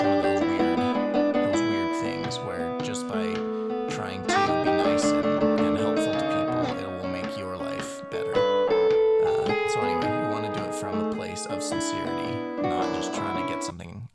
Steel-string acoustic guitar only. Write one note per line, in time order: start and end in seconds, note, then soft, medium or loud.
0.03 0.56 E2 medium
0.03 0.21 D4 medium
0.03 0.22 G4 loud
0.22 0.41 D4 medium
0.22 0.41 G4 medium
0.40 0.59 B3 soft
0.40 0.58 E4 medium
0.59 0.93 G#3 medium
0.59 0.76 B3 medium
0.59 0.76 E4 medium
0.77 0.93 B3 medium
0.77 0.96 E4 medium
0.94 1.49 G#3 soft
0.94 1.03 B3 medium
0.94 1.13 D4 medium
1.14 1.66 E2 medium
1.14 1.20 B3 medium
1.14 1.33 D4 medium
1.34 1.43 B3 medium
1.34 1.52 D4 medium
1.50 1.67 G#3 soft
1.50 2.26 E4 loud
1.69 2.20 G#3 medium
2.04 2.24 B3 soft
2.23 2.75 B2 medium
2.23 2.59 B3 soft
2.59 3.68 B3 soft
2.79 3.31 D#3 medium
3.13 4.24 A3 soft
3.34 3.86 F#2 medium
3.70 4.29 B3 soft
3.88 4.41 D#3 medium
4.25 4.47 A3 soft
4.25 4.47 G4 loud
4.29 4.46 D#4 medium
4.44 4.97 B2 medium
4.44 4.64 D#4 medium
4.44 4.65 G4 medium
4.65 4.84 D#4 medium
4.65 4.85 G4 medium
4.80 5.00 D#3 soft
4.80 5.01 A3 medium
4.85 5.01 D4 loud
5.01 5.36 D#3 medium
5.01 5.21 A3 medium
5.01 5.21 D4 medium
5.23 5.40 A3 medium
5.23 5.39 D4 medium
5.37 6.67 D#3 soft
5.37 5.57 D4 medium
5.41 5.57 A3 medium
5.57 6.09 F#2 medium
5.57 5.76 A3 medium
5.57 5.77 D4 medium
5.78 5.96 A3 medium
5.78 5.96 D4 medium
5.96 6.70 D#4 loud
6.14 6.47 C#3 medium
6.48 6.69 B2 medium
6.70 7.21 A2 medium
6.70 7.02 C#4 soft
7.03 7.59 C#4 soft
7.22 7.75 A3 medium
7.60 8.89 C#4 medium
7.79 8.31 E2 medium
8.13 8.35 A4 medium
8.33 8.67 G2 medium
8.33 8.70 B4 loud
8.67 8.90 F#2 medium
8.67 9.27 A4 medium
8.91 9.42 E2 medium
9.27 9.47 G4 loud
9.46 9.97 G#3 medium
9.46 11.13 G#4 loud
9.81 10.00 B3 soft
10.02 10.53 B2 medium
10.02 10.35 D#4 medium
10.37 11.11 D#4 medium
10.57 11.09 F#3 medium
10.92 11.11 A3 medium
11.13 11.64 E2 medium
11.13 11.69 G#4 soft
11.49 12.56 D4 soft
11.71 12.21 E3 medium
11.71 12.05 E4 medium
12.04 13.33 B3 soft
12.04 12.61 E4 medium
12.25 12.76 B2 medium
12.57 13.32 D4 soft
12.64 12.82 F#4 medium
12.78 13.12 F#2 medium
12.78 13.16 E4 medium
13.13 13.34 G#2 medium
13.17 13.71 E4 medium
13.34 13.71 A2 medium
13.34 13.69 C#4 soft